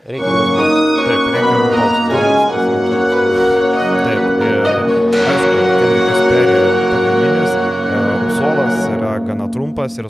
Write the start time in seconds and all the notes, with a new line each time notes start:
0.17 F#1 F#2 A#3 C#4 C#5 C#6 F#6
0.37 A#3
0.56 F#3 C#4 D#4 F#4 A#4 C#5 D#6
0.77 F#4
0.96 F#3 C#4 F#4 A#4 C#5 C#6
1.16 C#4
1.34 B1 B2 B3 D#5 B5
1.52 A#3
1.71 F#3 A#3 D#4 F#4 A#4 D#5 A#5
1.91 F#4
2.10 C#2 C#3 G#3 C#4 F4 G#4 C#5 G#5 F6
2.30 C#4 F4
2.49 F#1 F#2 F#3 A#3 C#5 F#5 F#6
2.69 A#3
2.81 F#2
2.90 F#2 C#4 F#4 C#5
2.98 F#2
3.06 F#2
3.11 F#2 F#4 B4
3.22 F#2
3.30 F#2 C#4 F#4 A#4
3.38 F#2
3.46 F#2
3.52 F#2 C#4 C#5
3.62 F#2
3.71 F#1 F#2 D#5
3.86 F#2
3.93 F#2 A#3 C#5
4.03 F#2
4.12 F#2 B4
4.16 C#4 F#4
4.21 F#2
4.29 F#2
4.39 F#2 F#4 A#4
4.49 F#2
4.58 F#2
4.65 F#2 C#4 F#4 A#4 D#5
4.77 F#2
4.86 F#2 C#4 C#5
4.95 F#2
5.11 F#1 F#2 F#3 A#3 C#4 F#4 A#4 C#5 F#5 F#6, concert bass drum, crash
5.19 F#2 F#3
5.26 F#2 A#3
5.33 F#2 C#4
5.40 F#2 F#4
5.47 F#2 C#5
5.58 F#2
5.66 F#2
5.73 F#2
5.80 F#2
5.87 F#2
5.94 F#2
6.01 F#2
6.09 F#2
6.16 F#2
6.23 F#2
6.30 F#2
6.38 F#2
6.44 F#2
6.51 F#2
6.58 F#2
6.65 F#2
6.72 F#2
6.79 F#2
6.87 F#2
6.94 F#2
7.02 F#2
7.09 F#2
7.17 F#2
7.23 F#2
7.31 F#2
7.38 F#2
7.46 F#2
7.53 F#2
7.60 F#2
7.68 F#2
7.75 F#2
7.82 F#2
7.89 F#2
7.97 F#2
8.04 F#2
8.11 F#2
8.18 F#2
8.25 F#2
8.32 F#2
8.40 F#2
8.47 F#2
8.54 F#2
8.61 F#2
8.68 F#2
8.76 F#2
8.83 F#2